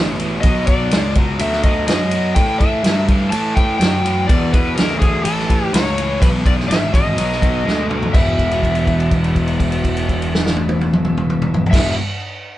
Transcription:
Already playing: A1 E2 C#3
0.19 E2 B2, ride
0.41 B1 D#5, kick, ride
0.45 B2 F#3
0.67 B2 F#3 D5, kick, ride
0.91 C#2 B2 G#3, snare, ride
1.15 B2 F#3, kick, ride
1.39 D2 B2 F#3 E5, ride
1.52 snare
1.63 B2 F#3 D#5, kick, ride
1.88 F#2 B2 G#3 D#5, snare, ride
2.11 B2 F#3, ride
2.35 A2 E3 G5, kick, ride
2.58 A2 E5, kick, ride
2.63 E3
2.84 G2 A2 F#3, snare, ride
3.08 A2 E3, kick, ride
3.30 A2 E3 A5, ride
3.56 A2 E3 G5, kick, ride
3.78 F#2 A2 F#3 G5, ride
3.82 snare
4.05 A2 E3, ride
4.27 E2 B2 D5, kick, ride
4.53 E2 B2 B4, kick, ride
4.76 D2 E2 C#3 A#4, snare, ride
4.99 E2 B2 G#4, kick, ride
5.24 A1 A2 E3 A4, ride
5.40 snare
5.50 A2 E3, kick, ride
5.73 C#2 A2 F#3 C#5, snare, ride
5.97 A2 E3, ride
6.20 B1 E2 B2 B4, kick, ride
6.44 E2 B2 D5, kick, ride
6.60 snare
6.67 G#1 E2 C#3 E5, ride
6.72 snare
6.91 E2 B2 D#5, kick, ride
7.16 B1 B2 F#3, ride
7.32 snare
7.42 B2 F#3, kick, ride
7.65 D2 B2 G#3, snare
7.88 B2 F#3, mid tom
8.02 floor tom
8.13 E1 E2 B2 E3 E5, kick, crash
8.39 kick, crash
8.51 crash
8.63 kick, crash
8.75 crash
8.87 kick, crash
9.00 crash
9.11 kick, crash
9.24 crash
9.36 kick, crash
9.48 crash
9.60 kick, crash
9.72 crash
9.84 kick, crash
9.97 crash
10.09 kick, crash
10.22 crash
10.35 snare
10.46 snare
10.57 high tom
10.69 high tom
10.81 high tom
10.93 mid tom
11.05 mid tom
11.17 mid tom
11.30 mid tom
11.42 mid tom
11.54 floor tom
11.66 floor tom
11.71 E1 E2 B2 E5, kick, crash
11.75 E3, snare

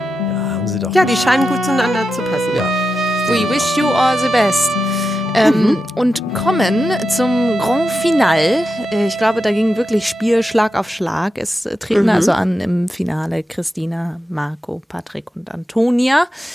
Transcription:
Already playing: E2 D3 B3 E4 G4
0.19 G3
1.01 B2 F#4
1.40 F#3
1.80 A4
1.86 B4
1.94 A4
2.10 C5
2.19 D#4 B4
2.58 F#3 D#5
2.95 D#5
3.36 E2 D5
3.80 B2
4.74 G3
5.24 D3 A5
6.14 E2
6.22 B2
6.31 G3 E5
6.40 D4
6.49 E4
6.58 B4

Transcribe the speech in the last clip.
Ja, haben sie doch. Ja, die scheinen gut zueinander zu passen. Ja. We wish you all the best. Ähm, Und kommen zum Grand Finale. Äh, Ich glaube, da ging wirklich Spiel Schlag auf Schlag. Es treten Mhm. also an im Finale Christina, Marco, Patrick und Antonia,